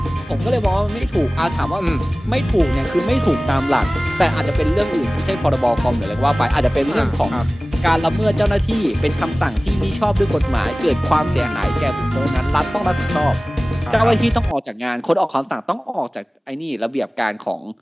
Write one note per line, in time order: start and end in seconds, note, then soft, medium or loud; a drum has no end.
0.00 0.13 F1 medium
0.00 0.16 C6 loud
0.05 0.21 D#3 medium
0.05 0.20 G#3 soft
0.05 0.19 C4 soft
0.05 0.09 D#4 medium
0.05 0.19 F4 soft
0.05 0.10 G4 medium
0.05 snare medium
0.05 ride bell medium
0.15 0.35 G#3 medium
0.15 0.35 C4 medium
0.15 0.36 D#4 medium
0.15 0.35 G4 medium
0.15 snare soft
0.15 ride bell medium
0.15 claves medium
0.15 shekere loud
0.29 0.60 G#1 medium
0.29 high conga medium
0.40 0.56 D#3 medium
0.40 0.56 F3 medium
0.40 0.57 G#3 medium
0.40 0.57 C4 medium
0.40 0.57 F4 medium
0.40 snare soft
0.40 open hi-hat medium
0.40 low conga medium
0.40 shekere soft
0.53 ride bell medium
0.64 0.86 F1 loud
0.64 0.81 D#3 loud
0.64 0.75 G#3 loud
0.64 0.75 C4 medium
0.64 0.75 D#4 medium
0.64 0.75 G4 loud
0.64 kick loud
0.64 ride bell medium
0.64 claves medium
0.64 shekere loud
0.88 1.05 D#3 medium
0.88 0.99 G#3 medium
0.88 1.05 G#3 medium
0.88 0.99 C4 medium
0.88 1.05 C4 medium
0.88 0.99 D#4 medium
0.88 0.99 G4 medium
0.88 muted clean electric guitar stroke medium
0.88 ride bell soft
0.88 shekere soft
1.03 kick medium
1.12 1.34 F1 loud
1.12 1.51 G#3 medium
1.12 1.52 C4 medium
1.12 1.52 D#4 medium
1.12 1.52 G4 loud
1.12 ride bell medium
1.12 high conga loud
1.12 low conga medium
1.12 claves medium
1.12 shekere medium
1.37 1.53 D#3 medium
1.37 1.54 D#3 medium
1.37 1.54 G#3 medium
1.37 1.54 C4 medium
1.37 1.54 F4 medium
1.37 1.43 C6 medium
1.37 open hi-hat medium
1.37 high conga medium
1.37 low conga medium
1.37 claves medium
1.37 shekere soft
1.42 1.65 A#5 medium
1.50 1.60 F1 medium
1.50 snare soft
1.50 ride bell soft
1.62 1.79 D3 medium
1.62 2.12 C6 medium
1.62 ride bell medium
1.62 shekere medium
1.76 muted fingered electric bass stroke soft
1.76 claves medium
1.86 2.08 F1 medium
1.86 2.00 D#3 medium
1.86 2.00 G#3 medium
1.86 1.99 F4 medium
1.86 muted clean electric guitar stroke medium
1.86 kick medium
1.86 snare medium
1.86 ride bell medium
1.86 high conga loud
1.86 shekere soft
2.00 2.17 D#3 medium
2.00 2.14 G#3 soft
2.00 2.14 C4 soft
2.00 2.14 F4 medium
2.00 snare medium
2.00 ride bell medium
2.11 ride bell medium
2.11 low conga medium
2.11 claves medium
2.11 shekere medium
2.24 2.55 G#1 loud
2.24 high conga medium
2.35 2.51 D#3 medium
2.35 2.52 F3 medium
2.35 2.50 G#3 medium
2.35 2.51 G#3 medium
2.35 2.51 C4 medium
2.35 2.52 C4 medium
2.35 2.51 D#4 medium
2.35 2.52 F4 medium
2.35 2.51 G#4 loud
2.35 ride bell medium
2.35 low conga medium
2.35 shekere soft
2.49 kick medium
2.49 snare soft
2.49 ride bell medium
2.60 2.81 F1 loud
2.60 2.76 D#3 medium
2.60 2.76 G#3 medium
2.60 2.76 C4 medium
2.60 3.06 C4 loud
2.60 2.76 F4 medium
2.60 3.06 C5 medium
2.60 kick loud
2.60 ride bell medium
2.60 claves medium
2.60 shekere loud
2.74 3.10 G#3 medium
2.74 3.10 C4 medium
2.74 3.10 D#4 medium
2.74 3.10 G4 medium
2.74 kick medium
2.74 snare soft
2.84 3.00 D#3 medium
2.84 3.00 G#3 medium
2.84 3.01 C4 medium
2.84 3.01 F4 medium
2.84 snare medium
2.84 ride bell medium
2.84 shekere soft
2.98 snare medium
2.98 ride bell medium
2.98 high conga medium
3.08 3.30 F1 loud
3.08 3.61 D#4 medium
3.08 3.60 D#5 medium
3.08 ride bell medium
3.08 high conga loud
3.08 low conga medium
3.08 claves medium
3.08 shekere medium
3.22 3.34 G#3 soft
3.22 3.32 C4 soft
3.22 3.33 F4 medium
3.22 snare medium
3.33 3.42 D3 medium
3.33 3.49 D#3 medium
3.33 3.49 C4 medium
3.33 3.50 F4 medium
3.33 ride bell medium
3.33 high conga medium
3.33 low conga medium
3.33 claves medium
3.33 shekere soft
3.46 3.56 F1 loud
3.46 3.63 C3 medium
3.46 snare soft
3.46 ride bell medium
3.58 3.83 F4 loud
3.58 3.82 F5 loud
3.58 snare soft
3.58 ride bell medium
3.58 shekere medium
3.70 3.87 D3 medium
3.70 muted fingered electric bass stroke soft
3.70 claves medium
3.82 4.03 F1 medium
3.82 3.98 D#3 medium
3.82 3.98 G#3 medium
3.82 3.98 C4 medium
3.82 4.35 F4 loud
3.82 4.34 F5 loud
3.82 muted clean electric guitar stroke medium
3.82 kick medium
3.82 snare medium
3.82 ride bell medium
3.82 high conga medium
3.82 shekere soft
3.95 4.00 D#4 medium
3.95 4.00 G4 medium
3.95 muted clean electric guitar stroke medium
3.95 snare medium
3.95 ride bell medium
4.06 4.23 D#3 medium
4.06 4.26 G#3 medium
4.06 4.26 C4 medium
4.06 4.26 D#4 medium
4.06 4.26 G4 loud
4.06 snare soft
4.06 ride bell medium
4.06 claves medium
4.06 shekere medium
4.20 4.51 G#1 loud
4.20 snare soft
4.20 high conga medium
4.30 4.46 D#3 medium
4.30 4.47 G#3 medium
4.30 4.47 C4 medium
4.30 5.30 C4 medium
4.30 4.47 F4 medium
4.30 5.30 C5 medium
4.30 snare soft
4.30 ride bell medium
4.30 low conga medium
4.30 shekere soft
4.44 4.51 C3 medium
4.44 snare medium
4.55 4.77 F1 loud
4.55 4.65 G#3 medium
4.55 4.66 C4 medium
4.55 4.66 D#4 medium
4.55 4.66 G4 loud
4.55 kick loud
4.55 snare soft
4.55 ride bell medium
4.55 claves medium
4.55 shekere loud
4.69 kick medium
4.69 snare soft
4.79 4.95 D#3 medium
4.79 4.90 G#3 medium
4.79 4.95 G#3 medium
4.79 5.03 G#3 medium
4.79 4.90 C4 medium
4.79 4.95 C4 medium
4.79 4.90 D#4 medium
4.79 4.90 F4 medium
4.79 4.96 F4 medium
4.79 snare medium
4.79 ride bell medium
4.79 shekere soft
4.93 snare medium
4.93 high conga medium
5.03 5.25 F1 loud
5.03 5.42 G#3 loud
5.03 5.28 G#3 medium
5.03 5.43 C4 medium
5.03 5.43 D#4 medium
5.03 5.43 G4 loud
5.03 ride bell medium
5.03 high conga loud
5.03 low conga medium
5.03 claves medium
5.03 shekere medium
5.17 5.28 G#3 soft
5.17 5.28 C4 soft
5.17 5.28 F4 medium
5.17 snare medium
5.28 5.37 D3 medium
5.28 5.44 D#3 medium
5.28 5.39 G#3 loud
5.28 5.45 G#3 medium
5.28 5.45 C4 medium
5.28 5.45 F4 medium
5.28 ride bell medium
5.28 high conga medium
5.28 low conga medium
5.28 claves medium
5.28 shekere soft
5.42 5.51 F1 medium
5.42 5.59 C3 medium
5.52 5.76 C4 loud
5.52 ride bell medium
5.52 shekere medium
5.66 5.83 D3 medium
5.66 muted fingered electric bass stroke soft
5.66 claves medium
5.77 5.99 F1 medium
5.77 5.93 D#3 medium
5.77 5.93 G#3 medium
5.77 5.90 A#3 medium
5.77 5.93 C4 medium
5.77 5.93 F4 medium
5.77 kick medium
5.77 snare medium
5.77 ride bell medium
5.77 high conga loud
5.77 shekere soft
5.90 5.98 C3 medium
5.90 snare medium
6.01 6.18 D#3 medium
6.01 6.97 C4 loud
6.01 snare soft
6.01 ride bell medium
6.01 low conga medium
6.01 claves medium
6.01 shekere loud
6.14 6.46 G#1 loud
6.14 high conga medium
6.26 6.42 D#3 medium
6.26 6.41 G#3 medium
6.26 6.42 G#3 medium
6.26 6.41 C4 medium
6.26 6.42 C4 medium
6.26 6.41 D#4 medium
6.26 6.42 F4 medium
6.26 6.41 G4 loud
6.26 snare soft
6.26 ride bell medium
6.26 high conga medium
6.26 low conga medium
6.26 shekere soft
6.40 snare medium
6.50 6.72 F1 loud
6.50 kick loud
6.50 snare soft
6.50 ride bell medium
6.50 claves medium
6.50 shekere loud
6.64 7.00 G#3 loud
6.64 7.00 C4 medium
6.64 7.00 D#4 loud
6.64 7.00 G4 loud
6.64 kick medium
6.64 snare soft
6.75 6.91 D#3 medium
6.75 6.91 G#3 medium
6.75 6.91 C4 medium
6.75 6.91 F4 medium
6.75 snare medium
6.75 ride bell medium
6.75 shekere soft
6.88 snare medium
6.88 ride bell medium
6.99 7.20 F1 loud
6.99 ride bell medium
6.99 high conga loud
6.99 low conga medium
6.99 claves medium
6.99 shekere medium
7.13 7.23 G#3 medium
7.13 7.23 C4 medium
7.13 7.24 F4 medium
7.13 snare medium
7.23 7.33 D3 medium
7.23 7.39 D#3 medium
7.23 7.40 G#3 medium
7.23 7.40 C4 medium
7.23 7.40 F4 medium
7.23 ride bell medium
7.23 high conga medium
7.23 low conga medium
7.23 claves medium
7.23 shekere soft
7.37 7.47 F1 loud
7.37 7.53 C3 medium
7.37 snare soft
7.37 ride bell medium
7.48 ride bell medium
7.48 shekere medium
7.60 7.78 D3 medium
7.60 muted fingered electric bass stroke soft
7.60 claves medium
7.71 7.94 F1 medium
7.71 7.86 D#3 medium
7.71 7.86 G#3 medium
7.71 7.85 C4 medium
7.71 7.84 F4 medium
7.71 kick medium
7.71 snare medium
7.71 ride bell medium
7.71 high conga loud
7.71 shekere soft
7.86 7.93 D#3 medium
7.86 8.00 G#3 soft
7.86 8.00 C4 medium
7.86 7.90 D#4 medium
7.86 8.00 F4 medium
7.86 7.91 G4 loud
7.86 snare medium
7.86 ride bell medium
7.86 high conga medium
7.96 8.13 D#3 medium
7.96 8.16 G#3 loud
7.96 8.17 C4 loud
7.96 8.16 D#4 medium
7.96 8.17 G4 loud
7.96 ride bell medium
7.96 low conga medium
7.96 claves medium
7.96 shekere medium
8.10 8.41 G#1 loud
8.10 snare soft
8.10 high conga medium
8.21 8.37 D#3 medium
8.21 8.37 G#3 medium
8.21 8.37 C4 medium
8.21 8.37 F4 medium
8.21 ride bell medium
8.21 low conga medium
8.21 shekere soft
8.34 8.42 C3 medium
8.34 snare medium
8.45 8.67 F1 loud
8.45 8.56 G#3 loud
8.45 8.56 C4 loud
8.45 8.56 D#4 loud
8.45 8.57 G4 loud
8.45 kick medium
8.45 ride bell medium
8.45 claves medium
8.45 shekere loud
8.59 kick medium
8.70 8.86 D#3 medium
8.70 8.80 G#3 medium
8.70 8.86 G#3 medium
8.70 8.80 C4 medium
8.70 8.86 C4 medium
8.70 8.81 D#4 medium
8.70 8.86 F4 medium
8.70 8.81 G4 loud
8.70 snare medium
8.70 ride bell medium
8.70 shekere soft
8.85 snare medium
8.94 9.16 F1 loud
8.94 9.32 G#3 loud
8.94 9.33 C4 medium
8.94 9.33 D#4 loud
8.94 9.33 G4 loud
8.94 snare soft
8.94 ride bell medium
8.94 high conga loud
8.94 claves medium
8.94 shekere medium
9.07 9.17 G#3 soft
9.07 9.18 C4 medium
9.07 9.18 F4 medium
9.07 snare medium
9.18 9.28 D3 medium
9.18 9.34 D#3 medium
9.18 9.34 G#3 medium
9.18 9.35 C4 medium
9.18 9.35 F4 medium
9.18 snare soft
9.18 open hi-hat medium
9.18 high conga medium
9.18 low conga medium
9.18 claves medium
9.18 shekere soft
9.32 9.42 F1 medium
9.32 9.48 C3 medium
9.43 snare soft
9.43 ride bell medium
9.43 shekere medium
9.56 9.73 D3 medium
9.56 muted fingered electric bass stroke soft
9.56 kick medium
9.56 claves medium
9.67 9.89 F1 medium
9.67 9.81 D#3 medium
9.67 9.80 G#3 medium
9.67 9.79 C4 medium
9.67 9.79 F4 medium
9.67 kick medium
9.67 snare medium
9.67 ride bell medium
9.67 high conga medium
9.67 shekere soft
9.80 9.88 D#3 medium
9.80 9.95 G#3 soft
9.80 9.95 C4 medium
9.80 9.94 F4 medium
9.80 snare medium
9.91 10.08 D#3 medium
9.91 snare soft
9.91 ride bell medium
9.91 high conga medium
9.91 claves medium
9.91 shekere medium
10.05 10.36 G#1 loud
10.05 low conga loud
10.15 10.32 D#3 medium
10.15 10.31 G#3 loud
10.15 10.32 G#3 medium
10.15 10.31 C4 medium
10.15 10.32 C4 medium
10.15 10.31 D#4 medium
10.15 10.32 F4 medium
10.15 10.31 G4 loud
10.15 kick medium
10.15 ride bell soft
10.15 shekere soft
10.29 10.37 C3 medium
10.29 snare medium
10.29 low conga loud
10.40 10.62 F1 loud
10.40 10.88 C4 loud
10.40 10.87 C5 medium
10.40 kick loud
10.40 ride bell medium
10.40 claves medium
10.40 shekere loud
10.53 10.90 G#3 medium
10.53 10.90 C4 medium
10.53 10.90 D#4 medium
10.53 10.90 G4 loud
10.53 kick medium
10.53 snare soft
10.64 10.81 D#3 medium
10.64 10.81 G#3 medium
10.64 10.81 C4 medium
10.64 10.81 F4 medium
10.64 snare medium
10.64 ride bell medium
10.64 shekere soft
10.79 snare medium
10.79 ride bell medium
10.79 high conga medium
10.89 11.11 F1 loud
10.89 11.35 D#4 medium
10.89 11.35 D#5 medium
10.89 ride bell medium
10.89 high conga loud
10.89 claves medium
10.89 shekere medium
11.02 11.13 G#3 soft
11.02 11.14 C4 soft
11.02 11.13 F4 medium
11.02 snare medium
11.13 11.23 D3 medium
11.13 11.29 D#3 medium
11.13 11.30 G#3 medium
11.13 11.30 F4 medium
11.13 ride bell medium
11.13 high conga medium
11.13 low conga medium
11.13 claves medium
11.13 shekere soft
11.27 11.37 F1 medium
11.27 11.44 C3 medium
11.27 ride bell medium
11.37 11.64 F4 loud
11.37 11.64 F5 medium
11.37 snare soft
11.37 ride bell medium
11.37 shekere medium
11.51 11.68 D3 medium
11.51 muted fingered electric bass stroke soft
11.51 claves medium
11.62 11.84 F1 medium
11.62 11.76 D#3 medium
11.62 11.76 G#3 medium
11.62 11.76 C4 medium
11.62 11.76 F4 medium
11.62 12.11 G#4 loud
11.62 12.11 G#5 loud
11.62 kick medium
11.62 snare medium
11.62 ride bell medium
11.62 high conga loud
11.62 shekere soft
11.76 11.83 D#3 medium
11.76 11.91 G#3 soft
11.76 11.91 C4 soft
11.76 11.80 D#4 medium
11.76 11.90 F4 soft
11.76 11.81 G4 medium
11.76 snare medium
11.76 ride bell medium
11.76 high conga medium
11.87 12.03 D#3 medium
11.87 12.07 G#3 medium
11.87 12.07 C4 medium
11.87 12.07 D#4 medium
11.87 12.07 G4 medium
11.87 ride bell medium
11.87 claves medium
11.87 shekere loud
12.00 12.31 G#1 loud
12.00 high conga medium
12.11 12.27 D#3 medium
12.11 12.27 G#3 medium
12.11 12.28 C4 medium
12.11 13.05 F4 loud
12.11 12.28 F4 medium
12.11 13.05 F5 medium
12.11 ride bell medium
12.11 high conga medium
12.11 low conga medium
12.11 shekere soft
12.24 12.32 C3 medium
12.24 snare medium
12.35 12.57 F1 loud
12.35 12.46 G#3 medium
12.35 12.46 C4 medium
12.35 12.46 D#4 medium
12.35 12.46 A#4 loud
12.35 kick loud
12.35 ride bell medium
12.35 claves medium
12.35 shekere loud
12.49 kick medium
12.60 12.76 D#3 medium
12.60 12.70 G#3 medium
12.60 12.76 G#3 medium
12.60 12.88 G#3 loud
12.60 12.71 C4 medium
12.60 12.76 C4 medium
12.60 12.71 D#4 medium
12.60 12.76 F4 medium
12.60 12.71 G4 medium
12.60 snare medium
12.60 ride bell medium
12.60 shekere soft
12.74 snare medium
12.74 high conga medium
12.84 13.06 F1 loud
12.84 13.23 G#3 medium
12.84 13.23 C4 medium
12.84 13.08 C4 loud
12.84 13.23 D#4 medium
12.84 13.23 G4 loud
12.84 ride bell medium
12.84 high conga loud
12.84 low conga medium
12.84 claves medium
12.84 shekere medium
12.98 13.08 G#3 soft
12.98 13.08 C4 medium
12.98 13.09 F4 medium
12.98 snare medium
13.08 13.25 D#3 medium
13.08 13.18 F3 medium
13.08 13.25 G#3 medium
13.08 13.35 C4 loud
13.08 13.25 C4 medium
13.08 13.25 F4 medium
13.08 snare soft
13.08 ride bell medium
13.08 high conga medium
13.08 low conga medium
13.08 claves medium
13.08 shekere soft
13.22 13.32 F1 loud
13.22 13.39 C3 medium
13.33 13.81 G#3 medium
13.33 snare soft
13.33 ride bell medium
13.33 shekere medium
13.46 13.64 D3 medium
13.46 muted fingered electric bass stroke soft
13.46 claves medium
13.57 13.79 F1 medium
13.57 13.73 D#3 medium
13.57 13.74 G#3 medium
13.57 13.74 C4 medium
13.57 13.74 F4 medium
13.57 kick medium
13.57 snare medium
13.57 ride bell medium
13.57 high conga loud
13.57 shekere soft
13.71 13.79 D#3 medium
13.71 snare medium
13.81 13.98 D#3 medium
13.81 14.51 G#3 medium
13.81 ride bell medium
13.81 claves medium
13.81 shekere loud
13.95 14.26 G#1 loud
13.95 high conga medium
14.06 14.21 G#3 medium
14.06 14.22 G#3 medium
14.06 14.21 C4 medium
14.06 14.23 C4 medium
14.06 14.21 D#4 medium
14.06 14.23 F4 medium
14.06 14.22 G4 loud
14.06 muted clean electric guitar stroke medium
14.06 ride bell medium
14.06 low conga medium
14.06 shekere soft
14.20 14.28 C3 medium
14.20 snare medium
14.30 14.51 F1 loud
14.30 kick medium
14.30 snare soft
14.30 ride bell medium
14.30 claves medium
14.30 shekere loud
14.43 14.51 G#3 loud
14.43 14.51 C4 medium
14.43 14.51 D#4 medium
14.43 14.51 G#4 loud
14.43 kick medium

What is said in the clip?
ผมก็เลยมองว่ามันไม่ถูกอาถามว่าอืมไม่ถูกเนี่ยคือไม่ถูกตามหลักแต่อาจจะเป็นเรื่องอื่นที่ไม่ใช่พรบคอมหรืออะไรก็ว่าไปอาจจะเป็นเรื่องของครับการละเมิดเจ้าหน้าที่เป็นคำสั่งที่มิชอบด้วยกฎหมาย เกิดความอืมเสียหายแก่บุคคลนั้น รัฐอืมต้องรับผิดชอบครับเจ้าหน้าที่ต้องออกจากงาน คนออกคำสั่งต้องออกจากไอ้นี่ระเบียบการของ